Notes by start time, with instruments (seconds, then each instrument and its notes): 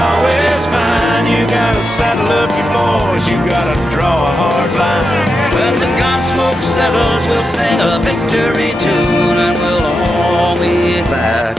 Already playing: grand piano E2 E3 G#3 B3 G#4, double bass E2, string section B3 E4 G#4, bandoneon G#4 B4 E5
0.37 bandoneon G#4 B4 D5
0.79 bandoneon E4 A4 C#5
1.01 grand piano A1 A2 E3 A3 C#4, string section C#4 A4
1.05 double bass A1, string section E4, grand piano A4
1.35 bandoneon F#5
1.61 bandoneon E5, violin C#6
1.90 bandoneon C#5
2.04 violin B5
2.14 grand piano G1 G2 F3 B3 D4 G4, double bass G1, string section B3 F4 G4, violin A5
2.18 bandoneon D4 F4 B4
3.29 grand piano C2 C3 E3 G3 C4, double bass C2, string section C4 E4 G4
3.33 grand piano G4
4.17 violin B4
4.39 grand piano G1 G2 D3 G3 B3, double bass G1, string section B3
4.43 string section D4 G4, grand piano G4
5.27 violin D5
5.52 double bass F2, grand piano F2 D3 F3 B3 F4, string section B3 D4 F4, violin B4
5.81 violin A4
6.06 violin G4
6.34 violin A4
6.60 double bass E2, grand piano E2 E3 G#3 B3 G#4, string section B3 E4 G#4, violin B4
7.69 double bass A1, grand piano A1 A2 E3 A3 C4 A4, string section C4 E4 A4
8.53 violin D5
8.81 double bass D2, grand piano D2 D3 F3 A3 D4, string section D4 F4 A4
8.85 grand piano A4
9.63 violin F5
9.90 grand piano E2 E3 G#3 B3 G#4, double bass E2, string section B3 E4 G#4, violin E5
10.18 violin D5
10.45 violin C5
10.74 violin D5
11.03 violin E5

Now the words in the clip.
always find. You gotta saddle up your boys, you gotta draw a hard line. When the gun smoke settles, we'll sing a victory tune and we'll all meet back